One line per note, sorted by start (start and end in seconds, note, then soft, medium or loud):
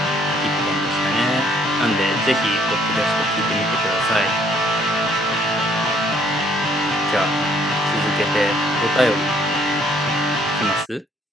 0.05 0.31 G2 loud
0.05 0.32 D3 loud
0.05 0.32 G3 loud
0.32 0.58 G2 medium
0.32 0.58 D3 medium
0.32 0.59 G3 medium
0.59 0.84 G2 medium
0.59 0.85 D3 loud
0.59 0.85 G3 medium
0.85 1.11 G2 medium
0.85 1.11 D3 medium
0.85 1.12 G3 loud
1.12 1.37 G2 loud
1.12 1.37 D3 medium
1.12 1.38 G3 loud
1.38 1.63 G2 medium
1.38 1.64 D3 medium
1.38 1.64 G3 medium
1.65 1.89 G2 medium
1.65 1.90 D3 medium
1.65 1.90 G3 loud
1.90 2.15 G2 medium
1.90 2.15 D3 medium
1.90 2.15 G3 loud
2.16 2.41 A2 medium
2.16 2.41 E3 medium
2.16 2.42 A3 loud
2.41 2.68 A2 medium
2.41 2.68 E3 medium
2.41 2.69 A3 medium
2.68 2.93 A2 medium
2.68 2.94 E3 medium
2.68 2.94 A3 medium
2.95 3.20 A2 medium
2.95 3.21 E3 medium
2.95 3.21 A3 loud
3.21 3.47 A2 medium
3.21 3.48 E3 loud
3.21 3.48 A3 loud
3.48 3.74 A2 medium
3.48 3.74 E3 loud
3.48 3.75 A3 medium
3.75 3.99 A2 medium
3.75 4.00 E3 medium
3.75 4.00 A3 medium
4.00 4.26 A2 medium
4.00 4.26 E3 loud
4.00 4.27 A3 medium
4.27 4.53 A2 loud
4.27 4.53 E3 loud
4.27 4.54 A3 loud
4.54 4.79 A2 medium
4.54 4.79 E3 medium
4.54 4.79 A3 medium
4.80 5.06 A2 medium
4.80 5.06 E3 loud
4.80 5.06 A3 loud
5.07 5.31 A2 medium
5.07 5.32 E3 medium
5.07 5.32 A3 loud
5.32 5.57 A2 loud
5.32 5.59 E3 loud
5.32 5.59 A3 loud
5.58 5.83 A2 medium
5.58 5.84 E3 medium
5.58 5.84 A3 medium
5.85 6.10 A2 medium
5.85 6.10 E3 medium
5.85 6.10 A3 loud
6.12 6.37 G2 medium
6.12 6.37 D3 loud
6.12 6.38 G3 loud
6.38 6.64 G2 loud
6.38 6.63 D3 loud
6.38 6.65 G3 loud
6.64 6.90 G2 medium
6.64 6.89 D3 medium
6.64 6.91 G3 loud
6.90 7.17 G2 medium
6.90 7.16 D3 medium
6.90 7.17 G3 loud
7.17 7.41 G2 loud
7.17 7.42 D3 medium
7.17 7.42 G3 medium
7.42 7.69 G2 loud
7.42 7.70 D3 loud
7.42 7.70 G3 loud
7.70 7.95 G2 medium
7.70 7.95 D3 medium
7.70 7.96 G3 medium
7.96 8.21 G2 medium
7.96 8.22 D3 medium
7.96 8.22 G3 medium
8.22 8.47 G2 medium
8.22 8.48 D3 medium
8.22 8.48 G3 loud
8.48 8.74 G2 loud
8.48 8.75 D3 loud
8.48 8.75 G3 loud
8.76 9.00 G2 medium
8.76 9.00 D3 medium
8.76 9.01 G3 medium
9.01 9.26 G2 medium
9.01 9.27 D3 loud
9.01 9.28 G3 medium
9.27 9.53 G2 medium
9.27 9.53 D3 medium
9.27 9.54 G3 loud
9.54 9.79 G2 medium
9.54 9.79 D3 loud
9.54 9.80 G3 loud
9.80 10.06 G2 loud
9.80 10.07 D3 medium
9.80 10.07 G3 medium
10.08 10.33 G2 medium
10.08 10.34 D3 medium
10.08 10.35 G3 medium
10.35 10.59 G2 medium
10.35 10.60 D3 medium
10.35 10.60 G3 loud
10.61 10.86 A2 medium
10.61 10.86 E3 loud
10.61 10.86 A3 loud